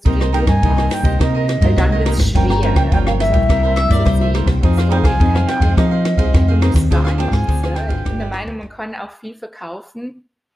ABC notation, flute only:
X:1
M:4/4
L:1/16
Q:1/4=105
K:Cm
V:1 name="Flute"
z2 g a3 g2 e6 z2 | g b b g g f =e8 z2 | z2 g a3 g2 e6 z2 | z2 g a3 g6 z4 |]